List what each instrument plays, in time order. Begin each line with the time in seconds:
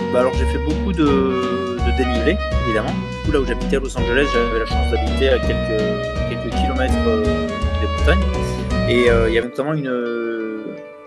Already playing: upright bass F#2, honky-tonk piano C#4 E4 F#4 A#4, fiddle A#4
0.21 open hi-hat
0.33 upright bass C#2, steel-string acoustic guitar C#3 E3 A#3 C#4 F#4, kick, open hi-hat
0.69 steel-string acoustic guitar C#3 E3 A#3 C#4 F#4, snare, closed hi-hat
0.94 open hi-hat
1.05 upright bass F#2, steel-string acoustic guitar C#3 F#3 A#3 C#4 F#4, honky-tonk piano A#3 C#4 F#4 A#4, fiddle A#4, kick, open hi-hat
1.29 fiddle C#5
1.41 steel-string acoustic guitar C#3 F#3 A#3 C#4 F#4, snare, closed hi-hat
1.67 open hi-hat
1.78 upright bass C#2, steel-string acoustic guitar C#3 F#3 A#3 C#4 F#4, fiddle F#5, kick, open hi-hat
2.03 fiddle D#5
2.14 steel-string acoustic guitar C#3 F#3 A#3 C#4 F#4, snare, closed hi-hat
2.38 fiddle D#5
2.50 upright bass B1, steel-string acoustic guitar B2 F#3 B3 D#4 F#4, fiddle C#5, kick, open hi-hat
2.76 fiddle B4
2.87 steel-string acoustic guitar B2 F#3 B3 D#4 F#4, snare, closed hi-hat
3.12 open hi-hat
3.23 upright bass F#1, steel-string acoustic guitar B2 F#3 B3 D#4 F#4, kick, open hi-hat
3.46 honky-tonk piano B3 D#4 F#4 B4
3.60 steel-string acoustic guitar B2 F#3 B3 D#4 F#4, snare, closed hi-hat
3.85 open hi-hat
3.96 upright bass F#1, steel-string acoustic guitar C#3 E3 A#3 C#4 F#4, honky-tonk piano C#4 E4 F#4 A#4, fiddle A#4, kick, open hi-hat
4.21 fiddle C#5
4.33 steel-string acoustic guitar C#3 E3 A#3 C#4 F#4, snare, closed hi-hat
4.70 upright bass C#2, steel-string acoustic guitar C#3 E3 A#3 C#4 F#4, fiddle F#5, kick, open hi-hat
4.95 fiddle E5
5.06 steel-string acoustic guitar C#3 E3 A#3 C#4 F#4, fiddle E5, snare, closed hi-hat
5.31 fiddle D#5, snare
5.42 upright bass B1, steel-string acoustic guitar B2 F#3 A#3 D#4 F#4, honky-tonk piano B3 D#4 F#4 A#4, kick, open hi-hat
5.78 steel-string acoustic guitar B2 F#3 A#3 D#4 F#4, snare, closed hi-hat
6.04 open hi-hat
6.15 upright bass B1, steel-string acoustic guitar B2 F#3 A#3 D#4 F#4, kick, open hi-hat
6.52 upright bass C#2, steel-string acoustic guitar B2 F#3 A#3 D#4 F#4, hollow-body jazz guitar B3, fiddle F#5, snare, closed hi-hat
6.76 hollow-body jazz guitar C#4, fiddle F#5, open hi-hat
6.87 upright bass D#2, steel-string acoustic guitar D#3 G#3 C#4 D#4 G#4, honky-tonk piano A#3 C#4 D#4 G#4 A#4, hollow-body jazz guitar A#3, fiddle D#5, kick, ride
7.24 upright bass E2, steel-string acoustic guitar D#3 G#3 C#4 D#4 G#4, hollow-body jazz guitar A#3, fiddle D#5, kick, hi-hat pedal, ride
7.48 hollow-body jazz guitar G#3, fiddle C#5, ride
7.60 upright bass D#2, steel-string acoustic guitar D#3 G#3 C#4 D#4 G#4, kick, ride
7.97 upright bass C#2, steel-string acoustic guitar D#3 G#3 C#4 D#4 G#4, kick, hi-hat pedal, ride
8.21 hollow-body jazz guitar F#3, fiddle B4, ride
8.33 upright bass B1, steel-string acoustic guitar B2 F#3 A3 D#4 F#4, honky-tonk piano B3 D#4 F#4 A4 B4, kick, ride
8.58 snare
8.70 upright bass A1, steel-string acoustic guitar B2 F#3 A3 D#4 F#4, hollow-body jazz guitar B3, fiddle D#5, kick, hi-hat pedal, ride
8.94 hollow-body jazz guitar A3, fiddle C#5, muted upright bass stroke
9.06 upright bass G#1, steel-string acoustic guitar B2 F#3 A3 D#4 F#4, hollow-body jazz guitar F#3, fiddle B4, kick, ride
9.30 muted upright bass stroke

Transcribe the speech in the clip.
Bah, alors, j'ai fait beaucoup de, de dénivelé, évidemment. Là où j'habitais à Los Angeles, j'avais la chance d'habiter à quelques, quelques kilomètres euh, donc des montagnes. Et euh, il y avait notamment une,